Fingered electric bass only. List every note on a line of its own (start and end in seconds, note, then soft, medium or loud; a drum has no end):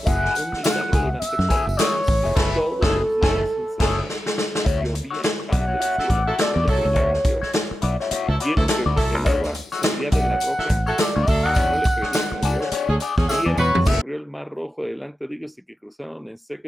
0.07 0.28 F#1 medium
0.53 muted fingered electric bass stroke soft
0.93 1.14 C#2 medium
1.22 muted fingered electric bass stroke medium
1.39 1.47 F#2 loud
1.67 1.76 F#1 loud
2.08 2.21 A1 medium
2.25 2.36 F1 medium
2.37 2.57 F#1 medium
2.83 3.01 F#1 loud
3.23 3.43 F#1 loud
3.80 4.00 F#1 loud
4.66 5.00 D2 medium
5.52 5.74 B1 medium
5.98 muted fingered electric bass stroke medium
6.10 6.31 A1 medium
6.56 6.64 E2 medium
6.68 6.80 C2 medium
6.85 6.96 C#2 medium
6.96 7.17 D2 loud
7.43 muted fingered electric bass stroke soft
7.71 muted fingered electric bass stroke soft
7.83 7.95 B1 medium
8.11 muted fingered electric bass stroke soft
8.28 8.37 C#2 loud
8.57 8.66 D2 medium
8.86 8.98 D2 medium
8.98 9.15 C2 medium
9.15 9.26 C#2 medium
9.26 9.60 D2 medium
10.12 10.33 B1 medium
10.59 muted fingered electric bass stroke soft
10.70 10.91 A1 medium
11.16 11.25 D2 medium
11.28 11.45 D2 medium
11.45 11.56 D#2 medium
11.56 11.77 E2 medium
12.03 muted fingered electric bass stroke soft
12.32 muted fingered electric bass stroke soft
12.43 12.55 C#2 medium
12.72 muted fingered electric bass stroke soft
12.89 12.97 D2 medium
13.18 13.26 E2 loud
13.46 13.55 E2 medium
13.58 13.70 E2 loud
13.75 13.84 F2 medium
13.86 14.02 F#1 loud